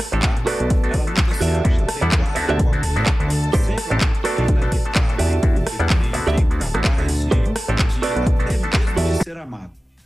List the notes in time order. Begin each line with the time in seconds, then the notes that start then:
Already playing: A4 A5
0.12 A1 C4 D4 G4 A4, muted clean electric guitar stroke, closed hi-hat
0.22 muted clean electric guitar stroke, kick, clap, closed hi-hat
0.37 closed hi-hat
0.46 A3 B3 D4 F#4 A4 B4 D5, cross-stick, open hi-hat
0.60 B1, closed hi-hat
0.70 kick, closed hi-hat
0.83 A3 B3 D4 F#4 A4, closed hi-hat
0.94 kick, open hi-hat
1.07 A3 B3 D4 F#4 A4, closed hi-hat
1.17 muted clean electric guitar stroke, kick, clap, closed hi-hat
1.30 A3 B3 D4 F#4 A4, muted clean electric guitar stroke, closed hi-hat
1.41 E2 F#4 G4 D5 E5, open hi-hat
1.55 closed hi-hat
1.65 E2 G3 B3 D4 E4 F#4, kick, closed hi-hat
1.78 E1, closed hi-hat
1.89 cross-stick, open hi-hat
2.01 E2 G3 B3 D4 E4 F#5, muted clean electric guitar stroke, closed hi-hat
2.12 E2, muted clean electric guitar stroke, kick, clap, closed hi-hat
2.26 closed hi-hat
2.35 D2 B3 C4 D4 E4 F#4, muted clean electric guitar stroke, open hi-hat
2.49 D2 F#4 G4 D5 E5, closed hi-hat
2.59 kick, closed hi-hat
2.72 B3 C4 D4 E4 F#4, closed hi-hat
2.83 D1, open hi-hat
2.96 A1 B3 C4 D4 E4 F#4, closed hi-hat
3.06 muted clean electric guitar stroke, kick, clap, closed hi-hat
3.20 D2 B3 C4 D4 E4 F#4, muted clean electric guitar stroke, closed hi-hat
3.30 open hi-hat
3.44 closed hi-hat
3.53 A1 B3 C4 D4 G4 A4 B4 C5 D5, kick, closed hi-hat
3.67 A2, closed hi-hat
3.78 cross-stick, open hi-hat
3.90 A1 C4 D4 G4 A4, muted clean electric guitar stroke, closed hi-hat
4.01 muted clean electric guitar stroke, kick, clap, closed hi-hat
4.15 closed hi-hat
4.24 A3 B3 D4 F#4 A4 B4 D5, cross-stick, open hi-hat
4.38 B1, closed hi-hat
4.48 kick, closed hi-hat
4.61 A3 B3 D4 F#4 A4, closed hi-hat
4.72 kick, open hi-hat
4.85 A3 B3 D4 F#4 A4, closed hi-hat
4.95 muted clean electric guitar stroke, kick, clap, closed hi-hat
5.08 A3 B3 D4 F#4 A4, muted clean electric guitar stroke, closed hi-hat
5.19 E2 F#4 G4 D5 E5, open hi-hat
5.33 closed hi-hat
5.43 E2 G3 B3 D4 E4 F#4, kick, closed hi-hat
5.56 E1, closed hi-hat
5.67 cross-stick, open hi-hat
5.79 E2 G3 B3 D4 E4 F#5, muted clean electric guitar stroke, closed hi-hat
5.90 muted clean electric guitar stroke, kick, clap, closed hi-hat
6.04 closed hi-hat
6.13 D2 B3 C4 D4 E4 F#4, muted clean electric guitar stroke, open hi-hat
6.27 D2 F#4 G4 D5 E5, closed hi-hat
6.38 kick, closed hi-hat
6.51 B3 C4 D4 E4 F#4, closed hi-hat
6.61 D1, open hi-hat
6.74 A1 B3 C4 D4 E4 F#4, cross-stick, closed hi-hat
6.84 muted clean electric guitar stroke, kick, clap, closed hi-hat
6.98 D2 B3 C4 D4 E4 F#4, muted clean electric guitar stroke, closed hi-hat
7.08 open hi-hat
7.22 closed hi-hat
7.31 A1 B3 C4 D4 G4 A4 B4 C5 D5 A5, kick, closed hi-hat
7.45 A2, closed hi-hat
7.56 cross-stick, open hi-hat
7.68 A1 C4 D4 G4 A4, muted clean electric guitar stroke, closed hi-hat
7.79 muted clean electric guitar stroke, kick, clap, closed hi-hat
7.93 closed hi-hat
8.02 A3 B3 D4 F#4 A4 B4 D5, open hi-hat
8.16 B1, closed hi-hat
8.27 kick, closed hi-hat
8.39 A3 B3 D4 F#4 A4, closed hi-hat
8.50 kick, open hi-hat
8.63 A3 B3 D4 F#4 A4, closed hi-hat
8.73 muted clean electric guitar stroke, kick, clap, closed hi-hat
8.86 A3 B3 D4 F#4 A4, muted clean electric guitar stroke, closed hi-hat
8.97 E2 F#4 G4 D5 E5, open hi-hat
9.11 closed hi-hat